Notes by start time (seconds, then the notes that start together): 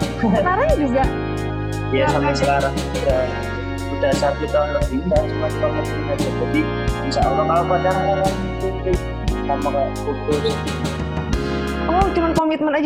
Already playing: G2 C#4 D#4 G4 A#4 D#5 G5
0.00 A#1 A#3 C#4 G4, snare, closed hi-hat
0.35 closed hi-hat
0.53 G#4
0.69 G4, kick, closed hi-hat
0.97 A#4
1.02 G#1 G#2 F#3 A#3 C4 D#4 F#4 G#4 C5 F#5 G#5, kick, closed hi-hat
1.06 G#4
1.37 closed hi-hat
1.72 closed hi-hat
2.05 C#2 C#3 F3 B3 C#4 D#4 G#4 B4 F5 B5, snare
2.13 F4
2.42 snare
2.59 snare
2.76 D#5, snare
2.93 snare
3.04 C#4 C#5
3.09 F#1 G#3 A#3 C#4 F4 F#4 C5 F5 A#5, kick, crash
3.14 A#4
3.43 closed hi-hat
3.47 A#4
3.78 A#4 C#5 F5, closed hi-hat
4.12 C#2, snare, closed hi-hat
4.48 C#5, closed hi-hat
4.82 A#4, kick, closed hi-hat
5.14 G#1 G#2 A#3 C4 D#4 F#4 G#4 G#5, kick, closed hi-hat
5.18 C4 D#4 F#4 C5 D#5 C6
5.50 closed hi-hat
5.54 A#4
5.85 C5, closed hi-hat
6.14 A#3 D5
6.18 A#1 A#2 G#3 C4 D4 F4 G#4 D5 F5 A#5, snare, closed hi-hat
6.22 D4 C5
6.54 closed hi-hat
6.88 kick, closed hi-hat
7.19 D#2 D#3 F#3 A#3 C#4 F#4 C#5 F5 A#5, kick, closed hi-hat
7.23 D#4 F#4 A#4 D#5
7.27 F#4
7.56 closed hi-hat
7.91 closed hi-hat
8.24 A#1 A#3 C#4 F#4, snare, closed hi-hat
8.60 closed hi-hat
8.79 G#4
8.94 F#4, kick, closed hi-hat
9.23 G#2 G#3 B3
9.28 G#1 A#3 C4 D#4 F#4 G#4 C5 G#5, kick, closed hi-hat
9.33 C4
9.62 closed hi-hat
9.95 closed hi-hat
10.30 D#2 D#4 F#4 A#4, snare
10.49 snare
10.66 snare
10.84 snare
10.99 floor tom
11.17 floor tom
11.26 G#3 A#4
11.31 C#2 C#3 D#3 F3 G#3 C4 C#4 F4 G#4 C5, kick, crash
11.36 G#4
11.67 closed hi-hat
12.01 kick, closed hi-hat
12.29 C#5
12.35 F4 G#4, closed hi-hat